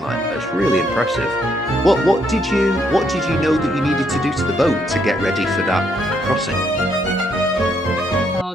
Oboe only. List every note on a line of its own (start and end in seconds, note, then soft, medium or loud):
0.07 0.36 D#4 medium
0.34 0.60 C#4 medium
0.61 0.89 C#5 medium
0.88 1.17 C5 medium
1.16 1.44 A#4 medium
1.42 1.71 G#4 medium
1.69 1.95 A4 medium
1.96 2.08 A#4 medium
2.24 2.35 A4 medium
2.50 2.76 A#4 medium
2.78 2.93 G#4 medium
2.91 3.17 F#4 medium
3.18 3.33 F4 medium
3.32 3.60 C#4 medium
3.58 3.86 C4 medium
3.85 4.12 G#4 medium
4.11 4.37 F#4 medium
4.38 4.50 F4 medium
4.65 4.90 D#4 medium
4.91 5.17 E4 medium
5.19 5.46 F4 medium
5.45 5.71 E4 medium
5.72 6.00 F4 medium
5.99 6.14 G#4 medium
6.12 6.25 C5 medium
6.25 6.37 C#5 loud
6.53 6.64 D#5 medium
6.79 6.85 F5 loud
6.93 6.98 D#5 medium
7.07 7.18 F#5 loud
7.19 7.32 F5 medium
7.32 7.58 D#5 loud
7.59 7.71 C#5 medium
7.85 8.00 C5 medium
7.99 8.12 D#5 medium
8.13 8.25 C#5 medium